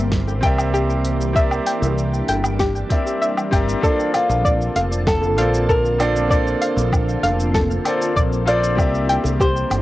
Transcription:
Already playing: fretless electric bass G1, string machine E3 G3 A#3 C4 G4, grand piano C4 G4 A#4 D5 E5, synth arpeggio sound G5
0.12 kick, snare, shaker
0.27 high bongo, shaker
0.41 fretless electric bass C2, grand piano C4 G4 A#4 D5, synth arpeggio sound G5, kick, open hi-hat
0.46 grand piano E5
0.58 low woodblock, shaker
0.74 synth arpeggio sound G4, shaker
0.90 shaker
1.05 open hi-hat
1.21 shaker
1.33 grand piano C4 G4 A#4 D5, string machine D4, synth arpeggio sound E5, kick, shaker
1.38 grand piano E5
1.51 low woodblock, shaker
1.66 synth arpeggio sound G5, open hi-hat
1.82 fretless electric bass C2, high bongo, shaker
1.98 shaker
2.14 shaker
2.28 fretless electric bass G1, synth arpeggio sound G5, open hi-hat, high bongo
2.44 low woodblock, shaker
2.59 synth arpeggio sound G4, kick, snare, shaker
2.76 shaker
2.89 grand piano C4 G4 A#4 D5 E5, kick, open hi-hat
3.07 shaker
3.21 synth arpeggio sound E5, shaker
3.37 low woodblock, shaker
3.51 fretless electric bass G1, grand piano C4 G4 A#4 D5 E5, synth arpeggio sound G5, kick, open hi-hat
3.69 shaker
3.81 string machine D3 A#3 C4 F4 A5, grand piano A#3 F4 A4 C5, nylon-string guitar D4, synth arpeggio sound A4, kick, shaker
3.85 grand piano D5
4.00 shaker
4.14 nylon-string guitar F4, open hi-hat, low woodblock
4.29 fretless electric bass A#1, high bongo, shaker
4.45 synth arpeggio sound D5, kick, shaker
4.62 shaker
4.76 fretless electric bass F1, synth arpeggio sound F5, open hi-hat, high bongo
4.93 shaker
5.07 nylon-string guitar A4, kick, snare, low woodblock, shaker
5.22 high bongo, shaker
5.37 fretless electric bass A#1, grand piano A#3 F4 A4 C5 D5, synth arpeggio sound F5, open hi-hat
5.54 shaker
5.69 synth arpeggio sound A4, nylon-string guitar A#4, kick, shaker
5.85 shaker
5.99 grand piano A#3 F4 A4 C5 D5, nylon-string guitar D4, open hi-hat, low woodblock
6.16 shaker
6.28 grand piano A#3 F4 A4 C5, synth arpeggio sound D5, kick, shaker
6.33 grand piano D5
6.47 shaker
6.62 synth arpeggio sound F5, open hi-hat
6.76 fretless electric bass A#1, high bongo, shaker
6.92 kick, low woodblock, shaker
7.09 shaker
7.23 fretless electric bass F1, synth arpeggio sound F5, open hi-hat, high bongo
7.40 shaker
7.54 synth arpeggio sound A4, kick, snare, shaker
7.71 shaker
7.84 grand piano A#3 F4 A4 C5 D5, open hi-hat, low woodblock
8.02 shaker
8.16 fretless electric bass A#1, synth arpeggio sound D5, kick, shaker
8.33 shaker
8.45 grand piano A#3 F4 A4 C5 D5, nylon-string guitar D5, synth arpeggio sound F5, open hi-hat
8.64 shaker
8.75 fretless electric bass C2, string machine C3 E3 G3 E4, grand piano C4 G4 A#4 D5, kick, low woodblock, shaker
8.80 grand piano E5
8.95 shaker
9.09 synth arpeggio sound G5, open hi-hat
9.24 fretless electric bass C2, high bongo, shaker
9.40 synth arpeggio sound G4, nylon-string guitar C5, kick, shaker
9.56 shaker
9.70 fretless electric bass G1, open hi-hat, high bongo, low woodblock

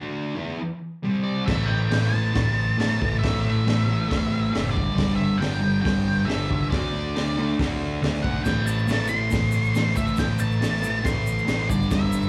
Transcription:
Already playing: distorted electric guitar D3 A3 D4
0.36 distorted electric guitar E3 B3 E4
1.03 distorted electric guitar C3 G3 C4
1.24 lead electric guitar D5
1.46 picked electric bass A1, distorted electric guitar A2 E3 A3, lead electric guitar E5, kick, snare, crash
1.66 lead electric guitar G5
1.70 picked electric bass A1
1.91 picked electric bass A1, distorted electric guitar A2 E3 A3, snare, open hi-hat
2.06 lead electric guitar A5
2.13 distorted electric guitar A2 E3 A3
2.34 picked electric bass A1, distorted electric guitar A2 E3 A3, kick, snare, open hi-hat
2.78 picked electric bass A1, distorted electric guitar A2 E3 A3, snare, open hi-hat
3.01 picked electric bass A1, distorted electric guitar A2 E3 A3, kick
3.19 distorted electric guitar A2, lead electric guitar E5
3.23 picked electric bass A1, distorted electric guitar E3 A3, kick, snare, open hi-hat
3.42 lead electric guitar E5
3.46 picked electric bass A1
3.66 picked electric bass A1, distorted electric guitar A2 E3 A3, snare, open hi-hat
3.87 distorted electric guitar A2 E3 A3
4.08 picked electric bass A1, distorted electric guitar A2 E3 A3, kick, snare, open hi-hat
4.51 distorted electric guitar A2 E3 A3, open hi-hat
4.56 picked electric bass F#1, snare
4.71 distorted electric guitar G2 D3 G3, lead electric guitar D5
4.77 picked electric bass G1, kick
4.95 distorted electric guitar G2 D3 G3, kick, snare, open hi-hat
4.99 picked electric bass G1
5.16 lead electric guitar E5
5.22 picked electric bass G1
5.37 distorted electric guitar G2 D3 G3, lead electric guitar G5
5.42 picked electric bass G1, snare, open hi-hat
5.62 distorted electric guitar G2 D3 G3
5.82 picked electric bass G1, distorted electric guitar G2 D3 G3, lead electric guitar G5, kick
5.86 snare, open hi-hat
6.25 picked electric bass G1, distorted electric guitar G2 D3 G3, lead electric guitar E5
6.29 snare, open hi-hat
6.49 picked electric bass C2, distorted electric guitar G2 D3 G3, kick
6.70 picked electric bass D2, distorted electric guitar D3 A3 D4, lead electric guitar D5, kick, snare, open hi-hat
6.94 picked electric bass D2
7.15 picked electric bass D2, distorted electric guitar D3 A3 D4, snare, open hi-hat
7.38 distorted electric guitar D3 A3 D4
7.59 picked electric bass D2, distorted electric guitar D3 A3 D4, kick, snare, open hi-hat
8.02 picked electric bass D2, distorted electric guitar D3 A3 D4, snare, open hi-hat
8.23 picked electric bass B1, distorted electric guitar D3 A3, lead electric guitar F#5, kick
8.27 distorted electric guitar D4
8.44 picked electric bass A1, distorted electric guitar A2 E3 A3, lead electric guitar G5, kick, snare, crash, shaker
8.66 picked electric bass A1, lead electric guitar A5, shaker
8.78 shaker
8.88 picked electric bass A1, distorted electric guitar A2 E3 A3, snare, open hi-hat, shaker
9.08 distorted electric guitar A2 E3 A3, lead electric guitar C6, shaker
9.31 picked electric bass A1, distorted electric guitar A2 E3 A3, kick, snare, open hi-hat, shaker
9.52 shaker
9.65 shaker
9.75 picked electric bass A1, distorted electric guitar A2 E3 A3, snare, open hi-hat, shaker
9.96 picked electric bass A1, distorted electric guitar A2 E3 A3, lead electric guitar E5, kick, shaker
10.07 shaker
10.17 picked electric bass A1, distorted electric guitar A2 E3 A3, lead electric guitar G5, kick, snare, open hi-hat, shaker
10.39 picked electric bass A1, lead electric guitar A5, shaker
10.52 shaker
10.62 picked electric bass A1, distorted electric guitar A2 E3 A3, snare, open hi-hat, shaker
10.82 distorted electric guitar A2 E3 A3, shaker
11.03 picked electric bass A1, distorted electric guitar A2 E3 A3, lead electric guitar C6, kick, snare, open hi-hat, shaker
11.27 shaker
11.38 shaker
11.46 picked electric bass A1, distorted electric guitar A2 E3 A3, snare, open hi-hat, shaker
11.69 picked electric bass G1, distorted electric guitar G2 D3 G3, lead electric guitar D5, kick, shaker
11.82 shaker
11.90 picked electric bass G1, distorted electric guitar G2 D3 G3, lead electric guitar E5, kick, snare, open hi-hat, shaker
12.13 picked electric bass G1, shaker
12.22 shaker

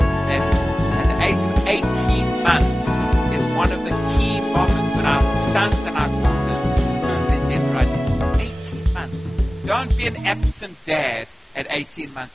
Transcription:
Already playing: tonewheel organ E4
0.00 fingered electric bass F#1, tonewheel organ F#3 A3, tine electric piano A3 C#4 E4 F#4 C#5, violin section A4 A5, kick, closed hi-hat, tambourine, muted conga, low conga
0.26 open hi-hat, tambourine
0.39 fingered electric bass E1, tine electric piano A3 C#4 E4 F#4 C#5, high conga
0.52 fingered electric bass E1, kick, snare, clap, closed hi-hat, tambourine
0.65 muted conga
0.78 fingered electric bass G#1, open hi-hat, tambourine, high conga
0.90 tine electric piano G#3 C#4 E4 F#4 C#5, snare, low conga
0.97 tine electric piano A3
1.04 kick, closed hi-hat, tambourine, high conga
1.18 fingered electric bass F#1
1.30 fingered electric bass F#2, violin section G#4 G#5, open hi-hat, tambourine, high conga
1.56 kick, snare, clap, closed hi-hat, tambourine
1.82 fingered electric bass B1, tine electric piano A3 B3 D#4 F#4 B4, tonewheel organ A3 B3 D#4, violin section F#4 F#5, open hi-hat, tambourine
2.09 kick, closed hi-hat, tambourine, muted conga, low conga
2.35 open hi-hat, tambourine
2.47 fingered electric bass D#2, high conga
2.60 fingered electric bass B1, kick, snare, clap, closed hi-hat, tambourine, muted conga
2.74 muted conga
2.86 fingered electric bass B1, tine electric piano A3 B3 D#4 F#4 B4, violin section A4 A5, open hi-hat, tambourine, high conga
3.00 snare, low conga
3.13 kick, closed hi-hat, tambourine, muted conga, high conga
3.26 fingered electric bass B1
3.39 fingered electric bass B2, open hi-hat, high conga
3.64 kick, snare, clap, closed hi-hat, tambourine, muted conga
3.90 fingered electric bass A1, tine electric piano A3 C#4 E4 G#4 C#5, tonewheel organ C#4 G#4, violin section G#4 G#5, open hi-hat, tambourine
4.16 kick, closed hi-hat, tambourine, low conga
4.42 open hi-hat, tambourine
4.54 fingered electric bass C#2, tine electric piano A3 C#4 E4 G#4 C#5, high conga
4.68 fingered electric bass A1, kick, snare, clap, closed hi-hat, tambourine, muted conga
4.94 fingered electric bass A1, open hi-hat, tambourine, high conga
5.06 tine electric piano A3 C#4 E4 G#4 C5, low conga
5.13 tine electric piano C#5
5.20 kick, closed hi-hat, tambourine, high conga
5.34 fingered electric bass A1
5.46 fingered electric bass A2, open hi-hat, tambourine, high conga
5.72 kick, snare, clap, closed hi-hat, tambourine, muted conga
5.98 fingered electric bass C2, open hi-hat, tambourine
6.24 fingered electric bass C#2, tonewheel organ C#3 B3 E4, tine electric piano B3 C#4 E4 G#4 C#5, violin section F#4 F#5, kick, closed hi-hat, tambourine, low conga
6.38 muted conga
6.51 open hi-hat, tambourine
6.63 fingered electric bass B1, high conga
6.77 fingered electric bass B1, kick, snare, clap, closed hi-hat, tambourine
6.90 muted conga
7.02 fingered electric bass E2, tine electric piano B3 C#4 E4 G#4 C#5, open hi-hat, tambourine, high conga
7.16 low conga
7.29 kick, closed hi-hat, tambourine, high conga
7.42 fingered electric bass C#2, muted conga
7.55 fingered electric bass C#3, violin section E4 E5, open hi-hat, high conga
7.81 kick, high tom, tambourine, muted conga
7.94 mid tom, muted conga, high conga
8.07 fingered electric bass F1, mid tom, tambourine
8.20 tine electric piano B3 C#4 E4 G#4 C#5, floor tom
8.34 tonewheel organ F#2 E3 A4, kick, crash, tambourine, muted conga, low conga
8.60 tambourine
8.72 high conga
8.86 kick, closed hi-hat, tambourine, muted conga
8.99 muted conga
9.13 tambourine, high conga
9.25 low conga
9.38 kick, closed hi-hat, tambourine, muted conga, high conga
9.51 muted conga
9.64 high conga
9.90 kick, closed hi-hat, tambourine, muted conga
10.03 high conga, low conga
10.17 tonewheel organ B2 A3 D#4, tambourine
10.43 kick, closed hi-hat, tambourine, low conga

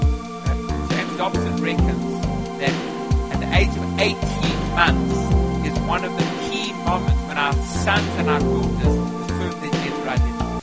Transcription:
Already playing: fm electric piano F3 A#3 D4 A4, string section A#3 F5 D6
0.02 kick, closed hi-hat
0.25 closed hi-hat
0.46 kick, closed hi-hat
0.69 slap bass D2, closed hi-hat
0.90 snare, closed hi-hat
1.13 closed hi-hat
1.33 slap bass F2, fm electric piano F3 A#3 D4 A4, closed hi-hat
1.57 closed hi-hat
1.77 slap bass C2, fm electric piano F3 A#3 C4 G4, string section G5 C6, kick, closed hi-hat
2.02 closed hi-hat
2.23 slap bass G1, closed hi-hat
2.46 closed hi-hat
2.67 snare, closed hi-hat
2.90 closed hi-hat
3.11 kick, closed hi-hat
3.34 slap bass C2, closed hi-hat
3.55 kick, closed hi-hat
3.78 slap bass F2, closed hi-hat
3.99 closed hi-hat
4.22 slap bass G1, closed hi-hat
4.43 snare, closed hi-hat
4.66 closed hi-hat
4.87 slap bass C2, fm electric piano F3 A#3 C4 G4, kick, closed hi-hat
5.10 slap bass C2, closed hi-hat
5.29 fm electric piano F3 A#3 C4 G4, kick, closed hi-hat
5.54 closed hi-hat
5.76 slap bass G1, closed hi-hat
5.98 closed hi-hat
6.20 snare, closed hi-hat
6.43 closed hi-hat
6.64 closed hi-hat
6.87 slap bass C2, closed hi-hat
7.08 kick, closed hi-hat
7.31 closed hi-hat
7.52 kick, closed hi-hat
7.75 slap bass F2, closed hi-hat
7.96 snare, closed hi-hat
8.18 fm electric piano F3 A#3 C4 A4, closed hi-hat
8.40 slap bass C2, fm electric piano F3 A#3 C4 G4, closed hi-hat
8.63 slap bass G1, closed hi-hat
8.83 slap bass A#1, fm electric piano F3 A#3 D4 A4, string section A5 D6, kick, closed hi-hat
9.07 closed hi-hat
9.29 slap bass F2, closed hi-hat
9.52 closed hi-hat
9.73 snare, closed hi-hat
9.95 closed hi-hat
10.17 kick, closed hi-hat
10.40 slap bass A#1, closed hi-hat

